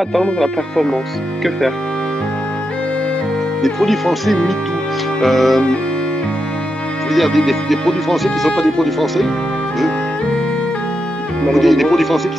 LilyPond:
<<
  \new Staff \with { instrumentName = "Cello" } { \time 4/4 \key aes \major \tempo 4 = 59 f'8 ees'8 f'8 g'8 aes'8 c''8 bes'8 aes'8 | g'4. f'8 ees'2 | aes'8 f'8 g'8 aes'8 bes'8 aes'8 f'8 g'8 | }
  \new Staff \with { instrumentName = "Cello" } { \time 4/4 \key aes \major r8 c'4 c'4 c'4 c'8 | des'8 des'4 des'4 des'4 des'8 | r8 c'4 c'8 bes8 bes8 des'8 des'8 | }
  \new Staff \with { instrumentName = "Cello" } { \clef bass \time 4/4 \key aes \major r8 ees4 ees4 ees4 ees8 | ees8 ees4 ees4 ees4 ees8 | r8 ees4 ees8 f8 f8 ees8 ees8 | }
  \new Staff \with { instrumentName = "Cello" } { \clef bass \time 4/4 \key aes \major aes,4 aes,4 aes,4 aes,4 | aes,4 aes,4 aes,4 aes,4 | c,4 c,4 des,4 ees,4 | }
>>